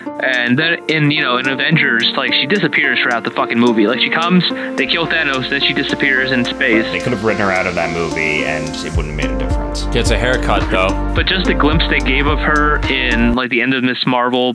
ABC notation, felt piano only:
X:1
M:4/4
L:1/8
Q:1/4=108
K:Gm
V:1 name="Felt piano"
D2 F2 F D B,2 | D2 F2 F D B,2 | C2 F2 F D C2 | C2 F2 F D C2 |
z C D2 D2 E D | z C D2 D2 E D |]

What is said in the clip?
and then in you know in Avengers, like she disappears throughout the fucking movie. Like she comes, they kill Thanos, then she disappears in space. They could have written her out of that movie and it wouldn't have made a difference. Gets a haircut though. But just the glimpse they gave of her in like the end of Miss Marvel,